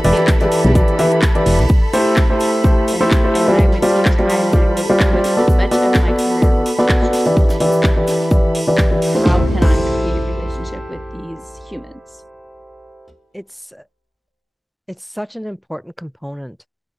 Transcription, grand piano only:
0.04 0.30 E3 loud
0.04 0.30 E4 medium
0.04 0.30 G4 medium
0.04 0.30 B4 medium
0.04 0.30 D5 loud
0.41 0.73 E3 medium
0.41 0.73 E4 medium
0.41 0.73 G4 medium
0.41 0.73 B4 medium
0.41 0.73 D5 medium
0.75 0.97 E3 medium
0.75 0.97 E4 medium
0.75 0.97 G4 medium
0.75 0.97 B4 medium
0.75 0.97 D5 medium
0.99 1.15 E3 medium
0.99 1.15 E4 medium
0.99 1.15 G4 medium
0.99 1.15 B4 medium
0.99 1.15 E5 loud
1.35 1.61 E3 medium
1.35 1.61 E4 medium
1.35 1.61 G4 medium
1.35 1.61 B4 medium
1.35 1.61 D5 medium
1.93 2.19 A3 medium
1.93 2.19 E4 medium
1.93 2.19 G4 medium
1.93 2.19 A4 medium
1.93 2.19 C5 loud
2.30 2.62 A3 medium
2.30 2.62 E4 medium
2.30 2.62 G4 medium
2.30 2.62 A4 medium
2.30 2.62 C5 medium
2.64 2.90 A3 medium
2.64 2.90 E4 medium
2.64 2.90 G4 medium
2.64 2.90 A4 medium
2.64 2.90 C5 medium
3.01 3.21 A3 medium
3.01 3.21 E4 medium
3.01 3.21 G4 medium
3.01 3.21 A4 medium
3.01 3.21 C5 loud
3.24 3.44 A3 medium
3.24 3.44 E4 medium
3.24 3.44 G4 medium
3.24 3.44 A4 medium
3.24 3.44 C5 medium
3.48 3.73 G3 medium
3.48 3.73 F4 medium
3.48 3.73 G4 medium
3.48 3.73 C5 medium
3.48 3.73 D5 medium
3.82 4.08 G3 medium
3.82 4.08 F4 medium
3.82 4.08 G4 medium
3.82 4.08 C5 medium
3.82 4.08 D5 loud
4.19 4.51 G3 medium
4.19 4.51 F4 medium
4.19 4.51 G4 medium
4.19 4.51 C5 medium
4.19 4.51 D5 medium
4.53 4.79 G3 medium
4.53 4.79 F4 medium
4.53 4.79 G4 medium
4.53 4.79 C5 medium
4.53 4.79 D5 medium
4.90 5.10 G3 medium
4.90 5.10 F4 medium
4.90 5.10 G4 medium
4.90 5.10 C5 medium
4.90 5.10 D5 loud
5.13 5.33 G3 medium
5.13 5.33 F4 medium
5.13 5.33 G4 medium
5.13 5.33 C5 medium
5.13 5.33 D5 medium
5.37 5.62 B3 medium
5.37 5.62 F#4 medium
5.37 5.62 A4 medium
5.37 5.62 B4 medium
5.37 5.62 D5 medium
5.71 5.97 B3 medium
5.71 5.97 F#4 medium
5.71 5.97 A4 medium
5.71 5.97 B4 medium
5.71 5.97 D5 loud
6.08 6.40 B3 medium
6.08 6.40 F#4 medium
6.08 6.40 A4 medium
6.08 6.40 B4 medium
6.08 6.40 D5 medium
6.42 6.68 B3 medium
6.42 6.68 F#4 medium
6.42 6.68 A4 medium
6.42 6.68 B4 medium
6.42 6.68 D5 medium
6.79 6.99 B3 medium
6.79 6.99 F#4 medium
6.79 6.99 A4 medium
6.79 6.99 B4 medium
6.79 6.99 D5 loud
7.02 7.22 B3 medium
7.02 7.22 F#4 medium
7.02 7.22 A4 medium
7.02 7.22 B4 medium
7.02 7.22 D5 medium
7.26 7.51 E3 medium
7.26 7.51 E4 medium
7.26 7.51 G4 medium
7.26 7.51 B4 medium
7.26 7.51 D5 medium
7.60 7.86 E3 medium
7.60 7.86 E4 medium
7.60 7.86 G4 medium
7.60 7.86 B4 medium
7.60 7.86 D5 loud
7.97 8.29 E3 medium
7.97 8.29 E4 medium
7.97 8.29 G4 medium
7.97 8.29 B4 medium
7.97 8.29 D5 medium
8.31 8.57 E3 medium
8.31 8.57 E4 medium
8.31 8.57 G4 medium
8.31 8.57 B4 medium
8.31 8.57 D5 medium
8.68 8.88 E3 medium
8.68 8.88 E4 medium
8.68 8.88 G4 medium
8.68 8.88 B4 medium
8.68 8.88 D5 loud
8.91 9.11 E3 medium
8.91 9.11 E4 medium
8.91 9.11 G4 medium
8.91 9.11 B4 medium
8.91 9.11 D5 medium
9.15 9.40 A3 medium
9.15 9.24 E4 medium
9.15 9.24 G4 medium
9.15 9.24 A4 medium
9.15 9.24 C5 medium
9.26 9.40 E4 medium
9.26 9.40 G4 medium
9.26 9.40 A4 medium
9.26 9.40 C5 medium
9.62 13.05 E4 medium
9.62 13.05 G4 medium
9.62 13.05 A4 medium
9.62 13.05 C5 medium

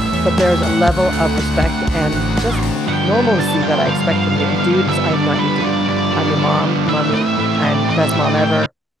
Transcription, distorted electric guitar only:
0.00 0.36 A2 medium
0.00 0.37 E3 loud
0.00 0.38 A3 loud
0.37 0.86 A2 medium
0.37 0.86 E3 medium
0.37 0.86 A3 medium
0.87 1.35 D3 medium
0.87 1.37 A3 loud
0.87 1.38 D4 medium
1.37 1.85 D3 medium
1.37 1.86 A3 medium
1.37 1.87 D4 medium
1.86 2.36 D3 medium
1.86 2.37 A3 medium
1.86 2.38 D4 loud
2.37 2.85 D3 medium
2.37 2.86 A3 medium
2.37 2.86 D4 medium
2.87 3.36 G2 medium
2.87 3.13 D3 loud
2.87 3.12 G3 loud
3.12 3.36 D3 medium
3.12 3.38 G3 medium
3.36 3.86 G2 medium
3.36 3.62 D3 medium
3.36 3.61 G3 medium
3.61 3.86 D3 medium
3.61 3.87 G3 medium
3.86 4.35 G2 medium
3.86 4.11 D3 medium
3.86 4.10 G3 loud
4.10 4.36 D3 medium
4.10 4.38 G3 medium
4.36 4.85 G2 medium
4.36 4.86 D3 medium
4.36 4.87 G3 medium
4.86 5.34 G2 medium
4.86 5.12 D3 medium
4.86 5.11 G3 loud
5.11 5.35 D3 medium
5.11 5.37 G3 medium
5.35 5.85 G2 medium
5.35 5.62 D3 medium
5.35 5.60 G3 medium
5.61 5.86 D3 medium
5.61 5.87 G3 medium
5.86 6.36 G2 medium
5.86 6.13 D3 medium
5.86 6.11 G3 loud
6.12 6.36 D3 medium
6.12 6.38 G3 medium
6.37 6.86 G2 medium
6.37 6.86 D3 medium
6.37 6.87 G3 medium
6.87 7.37 A2 medium
6.87 7.13 E3 loud
6.87 7.11 A3 loud
7.12 7.38 E3 medium
7.12 7.39 A3 medium
7.37 7.87 A2 medium
7.37 7.64 E3 medium
7.37 7.62 A3 medium
7.62 7.87 E3 medium
7.62 7.88 A3 medium
7.87 8.37 A2 loud
7.87 8.13 E3 loud
7.87 8.11 A3 loud
8.12 8.38 E3 medium
8.12 8.39 A3 medium
8.38 8.66 A2 medium
8.38 8.66 E3 medium
8.38 8.66 A3 medium

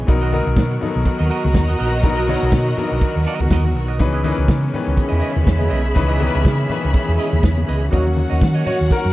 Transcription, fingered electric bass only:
0.09 0.39 B1 medium
0.47 0.58 B1 medium
0.57 0.77 B2 medium
0.96 1.04 B1 medium
1.20 1.29 D#2 medium
1.44 1.54 C#2 medium
1.54 1.75 D#2 medium
1.80 2.04 A#1 medium
2.04 2.35 B1 loud
2.43 2.51 B1 medium
2.52 2.73 B2 medium
2.92 3.00 B1 medium
3.16 3.25 D#2 medium
3.40 3.49 C#2 medium
3.51 3.76 D#2 medium
3.76 4.00 B1 medium
4.00 4.31 C#2 loud
4.38 4.47 C#2 medium
4.49 4.69 C#3 loud
4.87 4.96 C#2 medium
5.12 5.20 E2 medium
5.36 5.45 D#2 medium
5.47 5.67 E2 medium
5.71 5.91 B1 medium
5.96 6.27 C#2 medium
6.35 6.44 C#2 medium
6.45 6.65 C#3 loud
6.84 6.93 C#2 medium
7.08 7.17 E2 medium
7.33 7.42 D#2 medium
7.44 7.64 E2 loud
7.69 7.88 C#2 medium
7.93 8.24 D#2 medium
8.32 8.40 D#2 medium
8.42 8.62 D#3 medium
8.81 8.89 D#2 medium
9.05 9.12 F#2 medium

